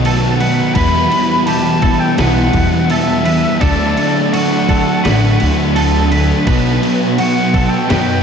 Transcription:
Already playing: upright bass B1, overdriven electric guitar B2 D#3 F#3 B3 D#4
0.04 distorted electric guitar B2 F#3 B3, clean electric guitar A4, crash
0.38 distorted electric guitar B3, clean electric guitar B4, flute F#5, crash
0.42 distorted electric guitar F#3
0.75 distorted electric guitar E2 B2 E3, upright bass E2, overdriven electric guitar E3 G3 B3 E4, clean electric guitar B4, flute B5, kick, crash
1.12 distorted electric guitar B2 E3, crash
1.47 distorted electric guitar E2 B2 E3, clean electric guitar G4, flute A5, crash
1.82 distorted electric guitar B2 E3, clean electric guitar A4, kick, crash
2.00 flute G5
2.17 upright bass B1, distorted electric guitar E2 B2 E3, overdriven electric guitar E3 G3 B3 E4, clean electric guitar B4, flute F#5, snare, crash
2.53 upright bass E2, distorted electric guitar B2 E3, kick, crash
2.90 distorted electric guitar E2 B2 E3, clean electric guitar A4, flute E5, crash
3.25 distorted electric guitar B2 E3, clean electric guitar B4, crash
3.60 upright bass D2, overdriven electric guitar D3 F#3 A3 D4, distorted electric guitar D3 A3 D4, clean electric guitar A4, flute D5, kick, crash
3.97 distorted electric guitar A3 D4, crash
4.33 distorted electric guitar D3 A3 D4, clean electric guitar F#4, flute F#5, crash
4.69 distorted electric guitar A3 D4, clean electric guitar A4, kick, crash
5.04 upright bass A1, distorted electric guitar D3 A3 D4, overdriven electric guitar D3 F#3 A3, clean electric guitar B4, snare, crash
5.08 overdriven electric guitar D4
5.40 upright bass D2, distorted electric guitar A3 D4, crash
5.75 distorted electric guitar D3 A3 D4, clean electric guitar A4, crash
6.11 distorted electric guitar A3 D4, clean electric guitar B4, crash
6.47 upright bass B1, distorted electric guitar B2 F#3 B3, overdriven electric guitar B2 F#3 B3, clean electric guitar B4, kick, crash
6.51 overdriven electric guitar D#4
6.83 distorted electric guitar F#3 B3, crash
7.16 distorted electric guitar B2, clean electric guitar F#4, flute F#5, crash
7.20 distorted electric guitar F#3 B3
7.54 distorted electric guitar F#3 B3, clean electric guitar A4, kick, crash
7.70 flute G5
7.88 upright bass F#2, overdriven electric guitar B2 F#3 B3 D#4, distorted electric guitar B2 F#3, clean electric guitar B4, snare, crash
7.92 distorted electric guitar B3

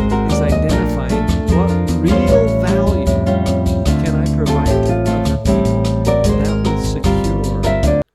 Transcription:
Already playing: fingered electric bass G#1, nylon-string guitar G#3 C5
0.09 nylon-string guitar C4 F#4 A#4, closed hi-hat, shaker
0.29 fingered electric bass D#2, nylon-string guitar D5, cross-stick, closed hi-hat, shaker
0.49 nylon-string guitar D#5, kick, closed hi-hat, shaker
0.69 fingered electric bass A#1, nylon-string guitar A#2 A3 D4 F4 A#4, kick, cross-stick, closed hi-hat, shaker
0.89 closed hi-hat, shaker
1.09 nylon-string guitar A3 D4 F4 A4, closed hi-hat
1.28 fingered electric bass F2, kick, cross-stick, closed hi-hat, shaker
1.47 fingered electric bass F2, nylon-string guitar F3, kick, closed hi-hat, shaker
1.52 nylon-string guitar A#4
1.67 nylon-string guitar D4 F4, closed hi-hat, shaker
1.87 fingered electric bass E2, closed hi-hat, shaker
2.06 nylon-string guitar G3 C#4 F4, kick, cross-stick, closed hi-hat, shaker
2.11 nylon-string guitar C5
2.27 fingered electric bass A1, nylon-string guitar A2, kick, closed hi-hat, shaker
2.32 nylon-string guitar C#5
2.47 closed hi-hat, shaker
2.67 nylon-string guitar G3 C#4 F4, cross-stick, closed hi-hat
2.87 fingered electric bass F2, kick, closed hi-hat, shaker
3.06 fingered electric bass F2, nylon-string guitar A2, kick, closed hi-hat, shaker
3.26 nylon-string guitar G3 C#4 F4, closed hi-hat, shaker
3.46 fingered electric bass F2, cross-stick, closed hi-hat
3.66 kick, closed hi-hat, shaker
3.85 fingered electric bass D2, nylon-string guitar D3 A3 C4 F4, kick, cross-stick, closed hi-hat, shaker
4.05 fingered electric bass D2, closed hi-hat, shaker
4.26 closed hi-hat
4.46 nylon-string guitar A3 C4 F4 A4, kick, cross-stick, closed hi-hat, shaker
4.66 fingered electric bass A1, nylon-string guitar A2, kick, closed hi-hat, shaker
4.70 nylon-string guitar G4
4.85 nylon-string guitar F4, closed hi-hat, shaker
5.05 nylon-string guitar A3 C4 F4, closed hi-hat, shaker
5.25 fingered electric bass D2, kick, cross-stick, closed hi-hat, shaker
5.45 fingered electric bass A1, nylon-string guitar A2 G3 C4 E4, kick, closed hi-hat, shaker
5.65 fingered electric bass A1, closed hi-hat, shaker
5.84 cross-stick, closed hi-hat
6.05 nylon-string guitar C4 F#4 A#4 D5, kick, closed hi-hat, shaker
6.24 fingered electric bass G#1, nylon-string guitar G#3, kick, closed hi-hat, shaker
6.29 nylon-string guitar C5
6.44 nylon-string guitar A#4, closed hi-hat, shaker
6.64 nylon-string guitar C4 F#4 A#4, cross-stick, closed hi-hat
6.84 fingered electric bass G#1, kick, closed hi-hat, shaker
7.03 fingered electric bass G1, nylon-string guitar G3 C4 F4 A#4, kick, cross-stick, closed hi-hat, shaker
7.24 fingered electric bass G1, closed hi-hat, shaker
7.44 closed hi-hat, shaker
7.63 nylon-string guitar C4 F4 A#4 E5, kick, cross-stick, closed hi-hat, shaker
7.83 fingered electric bass D2, nylon-string guitar D3, kick, closed hi-hat, shaker
7.87 nylon-string guitar D5

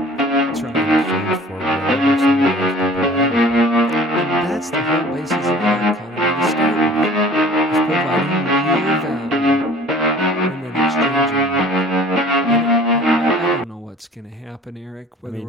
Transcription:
Already playing: overdriven electric guitar D#2
0.19 overdriven electric guitar C#3 C#4
0.47 overdriven electric guitar D#2
0.75 overdriven electric guitar D#2 D#3
1.03 overdriven electric guitar F#2 F#3
1.32 muted overdriven electric guitar stroke
1.60 overdriven electric guitar D#2 D#3
1.88 overdriven electric guitar C#3 C#4
2.45 overdriven electric guitar F#2 F#3
3.02 overdriven electric guitar C#3 C#4
3.31 overdriven electric guitar A#2 A#3
3.88 overdriven electric guitar D#2 D#3
4.16 overdriven electric guitar F2 F3
4.44 overdriven electric guitar F2
4.73 overdriven electric guitar D#2 D#3
5.02 overdriven electric guitar F2
5.31 overdriven electric guitar F2 F3
5.59 overdriven electric guitar G#2 G#3
5.89 muted overdriven electric guitar stroke
6.17 overdriven electric guitar F2 F3
6.46 overdriven electric guitar D#2 D#3
7.03 overdriven electric guitar G#2 G#3
7.31 overdriven electric guitar D#2 D#3
7.88 overdriven electric guitar F2 F3
8.17 overdriven electric guitar F#2 F#3
8.45 overdriven electric guitar C#3 C#4
8.74 overdriven electric guitar D#2 D#3
9.03 overdriven electric guitar D#2
9.32 overdriven electric guitar C#3 C#4
9.60 overdriven electric guitar D#2
9.89 overdriven electric guitar D#2 D#3
10.17 overdriven electric guitar F#2 F#3
10.46 muted overdriven electric guitar stroke
10.75 overdriven electric guitar D#2 D#3
11.02 overdriven electric guitar C#3 C#4
11.59 overdriven electric guitar F#2 F#3
12.16 overdriven electric guitar C#3 C#4
12.45 overdriven electric guitar A#2 A#3
13.01 overdriven electric guitar D#2 D#3
13.30 overdriven electric guitar F2 F3
13.59 overdriven electric guitar F2

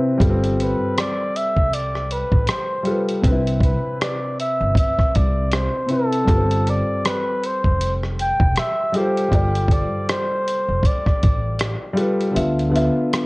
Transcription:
Already playing: felt piano C3 C4 E4 B4
0.18 upright bass G1, felt piano G3 F4 A4, kick, closed hi-hat
0.23 felt piano B4
0.30 felt piano C4
0.44 closed hi-hat
0.60 flugelhorn B4, closed hi-hat
0.98 flugelhorn D5, cross-stick, closed hi-hat
1.36 flugelhorn E5, closed hi-hat
1.57 upright bass C2, kick
1.73 flugelhorn D5, closed hi-hat
1.95 cross-stick
2.11 flugelhorn B4, closed hi-hat
2.32 upright bass A1, kick
2.47 flugelhorn C5, cross-stick, closed hi-hat
2.83 felt piano G3 F4 A4, closed hi-hat
2.89 felt piano B4
3.09 closed hi-hat
3.22 upright bass C2, felt piano C3 C4 D4, kick, closed hi-hat
3.28 felt piano B4
3.32 felt piano E4
3.47 closed hi-hat
3.60 flugelhorn B4, kick, closed hi-hat
4.01 flugelhorn D5, cross-stick, closed hi-hat
4.40 flugelhorn E5, closed hi-hat
4.61 upright bass G1
4.75 flugelhorn E5, kick, closed hi-hat
4.99 kick, cross-stick
5.15 upright bass C2, flugelhorn D5, kick, closed hi-hat
5.52 flugelhorn C5, cross-stick, closed hi-hat
5.86 felt piano C3 C4, closed hi-hat
5.91 felt piano E4 B4, flugelhorn A4
6.13 closed hi-hat
6.24 felt piano G3 F4, kick, closed hi-hat
6.28 upright bass G1, felt piano A4 B4
6.37 felt piano C4
6.51 closed hi-hat
6.67 flugelhorn D5, closed hi-hat
7.05 flugelhorn B4, cross-stick, closed hi-hat
7.44 flugelhorn C5, closed hi-hat
7.64 upright bass F1, kick
7.81 closed hi-hat
8.03 cross-stick
8.19 flugelhorn G5, closed hi-hat
8.40 upright bass E1, kick
8.56 flugelhorn E5, cross-stick, closed hi-hat
8.92 felt piano G3 F4 A4, closed hi-hat
8.96 flugelhorn G4, felt piano C5
9.17 closed hi-hat
9.28 felt piano G3 F4, kick
9.32 upright bass G1, felt piano A4 D5, closed hi-hat
9.55 closed hi-hat
9.68 kick, closed hi-hat
9.73 flugelhorn D5
10.09 flugelhorn C5, cross-stick, closed hi-hat
10.48 closed hi-hat
10.68 upright bass F1
10.83 flugelhorn D5, kick, closed hi-hat
11.06 kick, cross-stick
11.23 upright bass A1, kick, closed hi-hat
11.59 cross-stick, closed hi-hat
11.93 felt piano G3 F4 A4, closed hi-hat
11.99 felt piano B4
12.21 closed hi-hat
12.31 felt piano D3 B3 F4
12.36 upright bass D2, felt piano E5, closed hi-hat
12.59 closed hi-hat
12.69 felt piano D3 B3
12.73 felt piano F4 E5, closed hi-hat
13.13 cross-stick, closed hi-hat

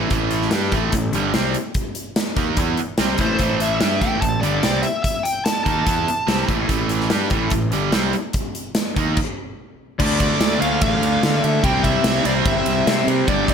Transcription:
Already playing: fingered electric bass A1, overdriven electric guitar A2 E3 A3
0.10 fingered electric bass A1, overdriven electric guitar A2 E3 A3, kick, closed hi-hat
0.31 closed hi-hat
0.42 snare
0.51 fingered electric bass G2, overdriven electric guitar G3 D4 G4, snare, closed hi-hat
0.71 fingered electric bass A1, overdriven electric guitar A2 E3 A3, kick, closed hi-hat
0.92 fingered electric bass A1, overdriven electric guitar A2 E3, kick, closed hi-hat
1.12 fingered electric bass G1, overdriven electric guitar G2 D3 G3, closed hi-hat
1.33 fingered electric bass C2, overdriven electric guitar C3 G3 C4, snare, closed hi-hat
1.54 closed hi-hat
1.74 kick, closed hi-hat
1.95 closed hi-hat
2.16 snare, closed hi-hat
2.36 fingered electric bass D#2, overdriven electric guitar D#3 A#3 D#4, kick, snare, closed hi-hat
2.57 fingered electric bass E2, overdriven electric guitar E3 B3 E4, kick, closed hi-hat
2.77 muted overdriven electric guitar stroke, muted fingered electric bass stroke, closed hi-hat
2.98 fingered electric bass C2, overdriven electric guitar C3 G3 C4, snare, closed hi-hat
3.18 fingered electric bass A1, overdriven electric guitar A2 E3 A3, lead electric guitar C5, kick, closed hi-hat
3.39 fingered electric bass A1, overdriven electric guitar A2 E3 A3, kick, closed hi-hat
3.60 lead electric guitar E5, closed hi-hat
3.81 fingered electric bass G2, overdriven electric guitar G3 D4 G4, snare, closed hi-hat
4.01 fingered electric bass A1, overdriven electric guitar A2 E3 A3, lead electric guitar G5, kick, closed hi-hat
4.21 fingered electric bass A1, overdriven electric guitar A2 E3, lead electric guitar A5, kick, closed hi-hat
4.41 fingered electric bass G1, overdriven electric guitar G2 D3 G3, lead electric guitar D5, closed hi-hat
4.63 fingered electric bass C2, overdriven electric guitar C3 G3 C4, snare, closed hi-hat
4.83 lead electric guitar E5, closed hi-hat
5.03 lead electric guitar E5, kick, closed hi-hat
5.23 lead electric guitar G5, closed hi-hat
5.45 lead electric guitar A5, snare, closed hi-hat
5.64 fingered electric bass D#2, overdriven electric guitar D#3 A#3 D#4, lead electric guitar A5, kick, closed hi-hat
5.87 fingered electric bass E2, overdriven electric guitar E3 B3 E4, kick, closed hi-hat
6.08 muted overdriven electric guitar stroke, muted fingered electric bass stroke, closed hi-hat
6.27 fingered electric bass C2, overdriven electric guitar C3 G3 C4, snare, closed hi-hat
6.49 fingered electric bass A1, overdriven electric guitar A2 E3 A3, kick, closed hi-hat
6.69 fingered electric bass A1, overdriven electric guitar A2 E3 A3, kick, closed hi-hat
6.89 closed hi-hat
7.00 snare
7.10 fingered electric bass G2, overdriven electric guitar G3 D4 G4, snare, closed hi-hat
7.30 fingered electric bass A1, overdriven electric guitar A2 E3 A3, kick, closed hi-hat
7.50 fingered electric bass A1, overdriven electric guitar A2 E3, kick, closed hi-hat
7.72 fingered electric bass G1, overdriven electric guitar G2 D3 G3, closed hi-hat
7.92 fingered electric bass C2, overdriven electric guitar C3 G3 C4, snare, closed hi-hat
8.13 closed hi-hat
8.33 kick, closed hi-hat
8.55 closed hi-hat
8.75 snare, closed hi-hat
8.96 fingered electric bass D#2, overdriven electric guitar D#3 A#3 D#4, kick, closed hi-hat
9.17 kick, crash
9.99 fingered electric bass D2, overdriven electric guitar D3 A3 D4, lead electric guitar D5, kick, crash
10.20 lead electric guitar D5, kick, ride
10.40 fingered electric bass D2, snare, ride
10.51 snare
10.61 fingered electric bass D2, overdriven electric guitar D3 A3 D4, lead electric guitar F5, ride
10.81 fingered electric bass A1, lead electric guitar F5, kick, ride
11.02 fingered electric bass D2, ride
11.23 overdriven electric guitar D3 A3 D4, fingered electric bass D3, snare, ride
11.40 fingered electric bass D3, lead electric guitar E5, ride
11.63 fingered electric bass C2, overdriven electric guitar C3 G3 C4, lead electric guitar G5, kick, ride
11.83 lead electric guitar E5, kick, ride
12.04 fingered electric bass C2, snare, ride
12.25 fingered electric bass C2, overdriven electric guitar C3 G3 C4, lead electric guitar D5, ride
12.45 fingered electric bass G1, lead electric guitar E5, kick, ride
12.66 fingered electric bass C2, ride
12.86 overdriven electric guitar C3 G3 C4, fingered electric bass C3, snare, ride
13.07 fingered electric bass C3, ride
13.28 fingered electric bass G1, overdriven electric guitar G2 D3 G3, lead electric guitar D5, kick, ride
13.48 lead electric guitar D5, kick, ride

